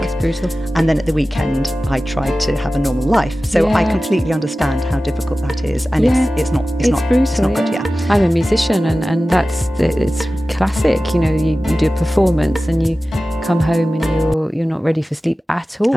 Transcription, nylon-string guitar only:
0.00 1.33 A#3 medium
0.00 1.34 D4 medium
0.00 1.35 F4 medium
0.00 1.35 A4 medium
0.00 1.36 C5 medium
1.35 2.21 A#3 medium
1.35 2.22 D4 medium
1.35 2.23 F4 medium
1.39 2.24 A4 medium
1.39 2.24 C5 medium
2.23 3.68 A#3 medium
2.23 3.69 D4 medium
2.23 3.70 F4 medium
2.27 3.70 A4 medium
2.27 3.71 C5 medium
3.70 4.57 A#3 medium
3.70 4.57 D4 medium
3.70 4.58 E4 medium
3.74 4.59 G4 medium
3.74 4.59 C5 medium
4.58 6.04 A#3 medium
4.58 6.04 D4 medium
4.58 6.05 E4 medium
4.63 6.06 G4 medium
4.63 6.07 C5 medium
6.06 6.92 A#3 medium
6.06 6.93 D4 medium
6.06 6.94 E4 medium
6.10 6.94 G4 medium
6.10 6.95 C5 medium
6.95 7.52 A#3 medium
6.95 7.53 D4 medium
6.95 7.53 E4 medium
6.95 7.53 G4 medium
6.95 7.54 C5 medium
7.55 8.11 A#3 medium
7.55 8.11 D4 medium
7.55 8.11 E4 medium
7.55 8.12 G4 medium
7.55 8.12 D5 medium
8.13 8.24 A#3 medium
8.13 8.25 D4 medium
8.13 8.25 E4 medium
8.13 8.26 G4 medium
8.13 8.26 A#4 medium
8.41 9.27 A3 medium
8.41 9.28 D4 medium
8.41 9.29 F4 medium
8.45 9.29 G4 medium
8.45 9.30 C5 medium
9.29 10.74 A3 medium
9.29 10.75 D4 medium
9.29 10.76 F4 medium
9.33 10.76 G4 medium
9.33 10.77 C5 medium
10.76 11.62 A3 medium
10.76 11.63 D4 medium
10.76 11.64 F4 medium
10.80 11.64 G4 medium
10.80 11.65 C5 medium
11.64 13.10 A3 medium
11.64 13.10 D4 medium
11.64 13.11 F4 medium
11.68 13.12 G4 medium
11.68 13.12 C5 medium
13.12 13.98 A3 medium
13.12 13.99 D4 medium
13.12 13.99 F4 medium
13.16 14.00 G4 medium
13.16 14.01 C5 medium
14.00 14.34 A3 medium
14.00 14.34 D4 medium
14.00 14.34 F4 medium
14.04 14.34 G4 medium
14.04 14.34 C5 medium

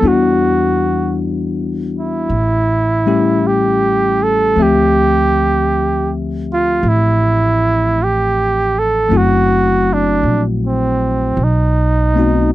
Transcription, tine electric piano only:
0.01 2.29 G3 soft
0.01 2.29 B3 soft
0.01 2.30 D4 soft
0.01 2.31 E4 soft
0.06 2.31 F#4 medium
3.06 4.56 G3 soft
3.06 4.56 A3 soft
3.06 4.57 C#4 soft
3.06 4.57 E4 soft
3.06 4.57 G4 medium
4.56 9.11 F3 soft
4.56 9.09 A3 soft
4.56 9.11 C4 soft
4.56 9.13 E5 soft
4.61 9.13 G4 medium
9.09 11.38 F#3 soft
9.09 11.38 A3 soft
9.09 11.39 C4 soft
9.09 11.40 E4 soft
9.14 11.40 F#4 soft
12.14 12.54 A3 soft
12.14 12.54 B3 soft
12.14 12.54 C4 soft
12.14 12.54 D#4 soft
12.19 12.54 F#4 soft

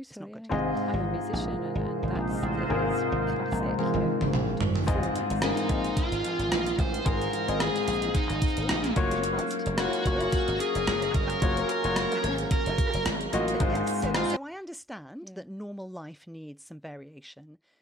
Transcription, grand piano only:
0.49 1.29 G#2 medium
0.49 2.65 C4 medium
0.49 2.65 F4 medium
0.49 2.65 G#4 medium
0.49 2.66 D#5 medium
2.68 3.47 G#2 medium
2.68 2.76 A#3 medium
2.68 3.76 F4 medium
2.68 3.77 G#4 medium
2.68 3.77 A#4 medium
2.75 3.77 C4 medium
3.78 4.60 C4 soft
3.78 4.60 F4 soft
3.78 4.61 G#4 soft
3.78 4.61 A#4 soft
4.87 5.65 G#2 medium
4.87 5.26 C4 medium
4.87 5.26 F4 medium
4.87 5.27 G#4 medium
4.87 5.27 D#5 medium
5.42 5.62 C4 medium
5.42 5.62 F4 medium
5.42 5.62 G#4 medium
5.42 5.62 A#4 medium
5.69 6.45 C4 medium
5.69 6.46 F4 medium
5.69 6.46 G#4 medium
5.69 6.46 D#5 medium
7.05 7.84 G#2 medium
7.05 7.34 C4 medium
7.05 7.34 F4 medium
7.05 7.34 G#4 medium
7.05 7.35 F5 medium
7.48 8.23 C4 medium
7.48 8.23 F4 medium
7.48 8.24 G#4 medium
7.48 8.24 D#5 medium
8.96 9.63 A#3 medium
8.96 9.63 F4 medium
8.96 9.63 F#4 medium
8.96 9.64 C#5 medium
9.78 9.98 A#3 medium
9.78 9.98 F4 medium
9.78 9.98 F#4 medium
9.78 9.98 C#5 medium
10.05 10.82 A#3 medium
10.05 10.82 F4 medium
10.05 10.82 F#4 medium
10.05 10.82 C#5 medium
11.41 11.70 A#3 medium
11.41 11.70 F4 medium
11.41 11.71 F#4 medium
11.41 11.71 C#5 medium
11.83 12.59 A#3 medium
11.83 12.59 F4 medium
11.83 12.59 F#4 medium
11.83 12.60 C#5 medium
13.33 13.53 A#3 medium
13.33 13.53 F4 medium
13.33 13.53 F#4 medium
13.33 13.53 D#5 medium
13.60 14.37 G#2 medium
13.60 13.99 G#3 medium
13.60 13.99 D#4 medium
13.60 13.99 F4 medium
13.60 14.00 C5 medium
14.14 14.34 G#3 medium
14.14 14.35 D#4 medium
14.14 14.35 F4 medium
14.14 14.35 C5 medium

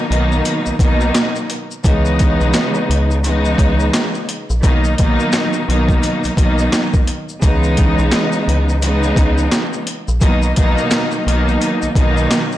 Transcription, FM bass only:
0.11 0.42 B1 loud
0.67 0.72 B1 soft
0.80 1.11 B1 medium
1.85 2.36 C#2 loud
2.41 2.53 B1 medium
2.90 3.55 C#2 loud
3.59 3.90 C#2 medium
4.50 4.62 A#1 medium
4.64 4.95 B1 loud
5.00 5.18 A#1 loud
5.69 6.00 B1 loud
6.25 6.30 B1 soft
6.38 6.69 B1 medium
7.43 7.94 C#2 loud
7.99 8.11 B1 medium
8.48 9.13 C#2 loud
9.17 9.48 C#2 loud
10.08 10.21 A#1 medium
10.22 10.53 B1 loud
10.58 10.76 A#1 loud
11.27 11.58 B1 loud
11.83 11.88 B1 soft
11.96 12.27 B1 loud

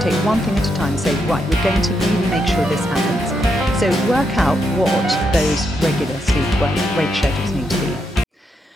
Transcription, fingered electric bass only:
0.10 0.26 G2 medium
0.34 0.49 F1 loud
0.58 0.73 G2 loud
0.81 0.97 G1 loud
1.05 1.37 A1 medium
1.52 1.83 A#1 loud
2.00 2.15 A#1 medium
2.24 2.40 A#1 medium
2.48 2.80 G2 loud
2.96 3.11 G2 loud
3.19 3.45 D2 medium
3.44 3.59 C2 loud
3.67 3.83 A1 medium
3.90 4.06 C3 loud
4.14 4.30 A1 loud
4.38 4.54 C3 loud
4.61 4.77 C2 medium
4.85 5.17 G2 loud
5.34 5.55 G1 loud
5.56 5.79 G1 medium
5.80 6.02 G1 medium
6.28 6.50 A#1 loud
6.53 6.74 G1 loud
6.76 7.20 G2 medium
7.23 7.45 G1 loud
7.46 7.68 G1 medium
7.70 7.92 G1 medium
8.17 8.23 A#1 loud

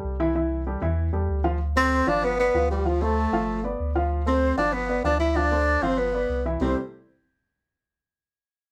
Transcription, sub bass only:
0.04 0.77 C2 medium
0.82 1.11 E2 medium
1.14 1.28 E2 medium
1.29 2.02 D2 loud
2.07 2.51 G1 medium
2.54 3.27 D2 medium
3.32 3.76 G1 medium
3.80 4.52 D2 medium
4.57 5.01 G1 medium
5.04 5.77 D2 medium
5.82 6.26 G1 medium
6.29 6.57 C2 loud
6.60 6.75 C2 loud

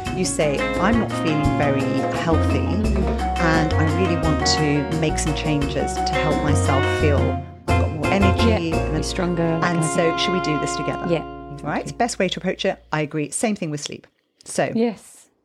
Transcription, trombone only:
0.60 0.92 G#3 medium
0.95 1.02 A#3 medium
1.12 1.29 C4 medium
1.28 1.64 C#4 medium
1.62 1.81 C4 medium
1.79 2.14 G#3 medium
2.33 2.81 C4 medium
3.38 3.73 F#3 medium
3.72 3.90 A#3 medium
3.88 4.06 C4 medium
4.06 4.23 C4 medium
4.23 4.39 C4 medium
4.41 4.73 A#3 medium
4.75 5.07 F#3 medium
6.12 6.51 F#3 medium
6.49 6.66 C4 medium
6.66 7.14 D#4 medium
7.18 7.33 C4 medium
7.69 7.78 C4 medium
8.04 8.12 C4 medium
8.21 8.29 C4 medium
8.36 8.45 C4 medium
8.72 12.25 C#3 medium

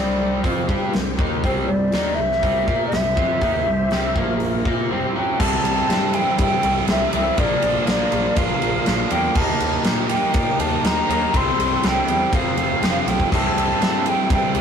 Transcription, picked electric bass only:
0.00 0.40 C2 medium
0.44 0.67 F2 medium
0.69 0.92 G2 medium
0.94 1.17 C2 medium
1.19 1.42 D#2 medium
1.44 1.67 C2 medium
1.68 1.91 C2 medium
1.93 2.16 D#2 medium
2.19 2.42 C2 medium
2.43 2.66 C2 medium
2.67 2.91 A#2 medium
2.92 3.16 C2 medium
3.17 3.40 F2 medium
3.41 3.65 D#2 medium
3.67 3.90 C2 medium
3.91 4.14 C2 medium
4.16 4.62 A#1 medium
4.66 4.89 A#2 medium
5.40 5.55 C2 loud
5.64 5.79 C2 medium
5.89 6.20 G2 medium
6.38 6.54 G2 medium
6.64 6.79 C2 medium
6.88 7.04 C2 medium
7.14 7.29 C2 medium
7.38 7.53 A#1 loud
7.63 7.78 A#1 medium
7.87 8.02 A#1 medium
8.12 8.27 A#1 loud
8.37 8.52 A#1 medium
8.62 8.77 A#1 medium
8.87 9.02 A#1 loud
9.12 9.27 E2 medium
9.35 9.51 D#2 loud
9.61 9.76 D#2 medium
9.85 10.16 A#2 medium
10.35 10.50 A#2 medium
10.60 10.75 D#2 medium
10.84 10.99 D#2 medium
11.09 11.24 D#2 loud
11.34 11.49 C2 medium
11.59 11.74 C2 medium
11.84 11.99 C2 medium
12.08 12.23 E2 medium
12.33 12.48 F1 medium
12.57 12.72 F1 medium
12.82 12.97 F1 medium
13.07 13.22 B1 medium
13.32 13.47 C2 medium
13.56 13.71 C2 medium
13.81 14.11 G2 medium
14.30 14.45 G2 medium
14.55 14.61 C2 loud

